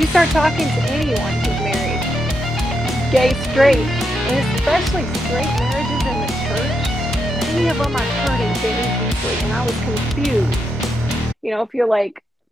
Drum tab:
CC |x---------------|----------------|----------------|----------------|
RD |--x-x-x-x-x-x-x-|x-x-x-x-x-x-x-x-|x-x-x-x-x-x-x-x-|x-x-x-x-x-x-x-x-|
SD |----o-------o---|----o-------o---|----o-------o---|----o-------o---|
BD |o-o----oo-o-----|o-o----oo-o-----|o-o----oo-o-----|o-o----oo-o-----|

CC |x---------------|
RD |--x-x-x-x-x-x-x-|
SD |----o-------o---|
BD |o-o----oo-o-----|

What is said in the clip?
you start talking to anyone who's married, gay, straight, especially straight marriages in the church, many of them are hurting very deeply and i was confused. You know if you're like